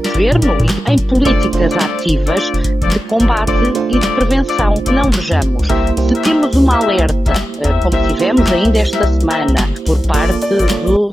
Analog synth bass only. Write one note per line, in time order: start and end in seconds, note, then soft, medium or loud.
0.32 0.40 A#2 loud
0.60 0.67 A#2 loud
0.87 0.95 A#2 medium
1.15 1.23 F#1 medium
1.25 1.47 F1 loud
1.53 1.66 F1 loud
2.08 2.30 G1 medium
2.53 2.61 F1 medium
2.82 2.89 F1 medium
3.20 3.33 A1 loud
3.37 3.45 F#1 medium
3.47 3.61 F1 loud
3.93 4.00 G1 medium
4.03 4.10 F1 soft
4.20 4.41 F1 loud
4.59 4.80 F1 loud
5.04 5.12 F1 medium
5.31 5.39 F2 medium
5.59 5.67 C#2 medium
5.70 5.91 C2 loud
5.97 6.10 C2 loud
6.53 6.74 D2 loud
6.98 7.06 C2 medium
7.26 7.34 C2 medium
7.65 7.78 E2 medium
7.82 7.89 C#2 medium
7.92 8.05 C2 loud
8.38 8.45 D2 medium
8.48 8.55 C2 soft
8.65 8.86 C2 medium
9.03 9.24 C2 loud
9.48 9.56 C2 loud
9.58 9.72 G1 medium
9.86 10.00 C2 medium
10.04 10.12 B1 medium
10.14 10.35 A#1 loud
10.60 10.67 A1 medium
10.87 10.95 A#1 loud